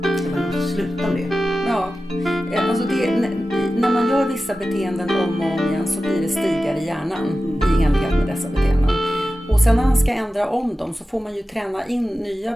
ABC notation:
X:1
M:4/4
L:1/16
Q:"Swing 16ths" 1/4=95
K:Dm
V:1 name="Alto saxophone"
G z F D z2 D z G3 z3 F z | A z G E z2 G z A3 z4 z | G z E D z2 D z E3 z4 z | A z G F z2 G z A3 z4 z |]
V:2 name="Marimba"
[F,CDA]3 [F,CDA] z2 [F,CDA] z6 [F,CDA] z2 | [G,CEA]3 [G,CEA] z2 [G,CEA] z6 [G,CEA] z2 | [G,CEA]3 [G,CEA] z2 [G,CEA] z6 [G,CEA] z2 | [F,CDA]3 [F,CDA] z2 [F,CDA] z6 [F,CDA] z2 |]
V:3 name="Sub bass" clef=bass
z16 | z16 | z16 | D,,,3 D,,, z2 F,,,3 z3 A,,,2 F,,,2 |]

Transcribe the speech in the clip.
Så jag bara, jag måste sluta med det. Ja. Eh, alltså det, när man gör vissa beteenden om och om igen så blir det stigar i hjärnan mm. i enlighet med dessa beteenden. Mm. Och sen när man ska ändra om dem så får man ju träna in nya